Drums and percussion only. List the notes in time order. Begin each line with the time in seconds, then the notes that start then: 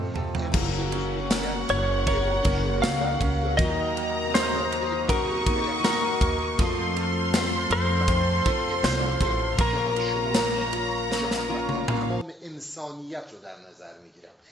0.16 floor tom
0.35 floor tom
0.54 kick, crash
0.92 ride
1.31 snare, ride
1.69 ride
2.07 kick, ride
2.45 kick, ride
2.84 snare, ride
3.21 kick, ride
3.59 kick, ride
3.97 ride
4.35 snare, ride
4.72 ride
5.09 kick, ride
5.46 kick, ride
5.84 snare, ride
6.21 kick, ride
6.59 kick, ride
6.97 ride
7.34 snare, ride
7.71 ride
8.08 kick, ride
8.46 kick, ride
8.84 snare, ride
9.21 kick, ride
9.59 kick, ride
9.96 ride
10.34 snare, ride
10.73 ride
11.12 snare
11.31 snare
11.69 high tom
11.88 mid tom